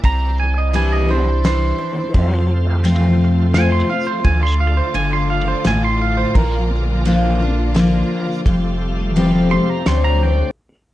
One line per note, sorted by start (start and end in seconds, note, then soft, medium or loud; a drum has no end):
0.02 1.72 C2 loud
0.02 1.37 C3 medium
0.02 2.09 E4 medium
0.02 2.10 C5 medium
0.02 2.11 D5 medium
0.02 0.39 A#5 loud
0.02 kick medium
0.02 ride medium
0.40 0.56 G#5 medium
0.58 0.74 D#5 medium
0.73 1.07 E3 medium
0.73 1.08 G3 loud
0.73 1.08 D4 medium
0.73 1.07 E4 loud
0.73 0.92 G#5 medium
0.73 ride medium
0.92 1.09 D#5 medium
1.09 1.44 D4 soft
1.09 1.43 E4 medium
1.09 1.44 C5 medium
1.44 1.78 E3 medium
1.44 1.78 G3 medium
1.44 1.79 D4 medium
1.44 1.77 E4 medium
1.44 2.81 C5 loud
1.44 snare medium
1.44 ride medium
1.78 2.13 D4 soft
1.78 2.12 E4 medium
2.13 3.48 F2 medium
2.13 3.83 F2 loud
2.13 4.23 C3 medium
2.13 8.42 F3 medium
2.13 6.32 A3 medium
2.13 4.20 F4 medium
2.13 9.83 F4 medium
2.13 4.21 A4 medium
2.13 4.22 C5 medium
2.13 kick medium
2.13 ride medium
2.84 3.51 F3 medium
2.84 3.51 A3 medium
2.84 3.52 C4 medium
2.84 3.52 F4 medium
2.84 ride medium
3.54 3.89 F3 medium
3.54 3.89 A3 medium
3.54 3.89 C4 loud
3.54 3.88 F4 loud
3.54 3.72 G#5 medium
3.54 snare medium
3.54 ride medium
3.72 3.89 C6 medium
3.89 4.25 C4 soft
3.89 4.23 F4 soft
3.89 4.07 F5 medium
4.07 4.24 C5 medium
4.24 4.81 D2 loud
4.24 4.93 D3 medium
4.24 6.33 D3 medium
4.24 6.31 F4 medium
4.24 6.32 A4 medium
4.24 6.33 D5 medium
4.24 4.42 G#5 loud
4.24 kick loud
4.24 ride medium
4.43 4.60 C6 medium
4.60 4.77 F5 medium
4.77 4.94 C5 medium
4.94 5.54 G1 medium
4.94 5.61 D3 medium
4.94 5.12 G#5 medium
4.94 ride medium
5.13 5.30 C6 medium
5.30 5.47 F5 medium
5.48 5.65 C5 medium
5.65 6.25 A1 medium
5.65 6.32 A2 medium
5.65 5.83 G#5 loud
5.65 snare medium
5.65 ride medium
5.85 6.01 C6 medium
6.02 6.18 F5 medium
6.17 6.35 C5 medium
6.34 8.04 A#1 loud
6.34 7.69 A#2 medium
6.34 8.44 D3 medium
6.34 8.44 A#3 medium
6.34 8.41 F4 medium
6.34 6.69 A#4 loud
6.34 8.42 A#4 medium
6.34 8.43 D5 medium
6.34 kick loud
6.34 ride medium
7.05 7.39 F3 medium
7.05 7.40 A#3 loud
7.05 7.40 D4 medium
7.05 7.39 F4 medium
7.05 ride medium
7.40 7.75 D4 medium
7.40 7.74 F4 medium
7.74 8.42 F3 medium
7.74 8.42 A#3 loud
7.74 8.43 D4 loud
7.74 8.43 F4 loud
7.74 snare medium
7.74 ride medium
8.44 9.58 F1 loud
8.44 9.80 F2 medium
8.44 10.51 C3 medium
8.44 9.86 G3 medium
8.44 9.85 A3 medium
8.44 9.83 G4 medium
8.44 9.84 A4 medium
8.44 9.84 F5 medium
8.44 kick loud
8.44 ride medium
9.16 9.50 F3 medium
9.16 9.50 G3 loud
9.16 9.50 C4 loud
9.16 9.49 G4 loud
9.16 ride medium
9.51 9.86 C4 medium
9.51 9.85 G4 medium
9.51 9.70 C6 medium
9.70 9.87 A#5 medium
9.86 10.42 D2 medium
9.86 10.51 D3 medium
9.86 10.51 F#3 medium
9.86 10.51 A3 loud
9.86 10.51 A3 medium
9.86 10.51 C4 loud
9.86 10.51 D4 medium
9.86 10.51 C5 medium
9.86 10.51 D5 medium
9.86 10.04 C6 medium
9.86 snare medium
9.86 ride medium
10.04 10.23 A#5 medium
10.23 10.51 G5 loud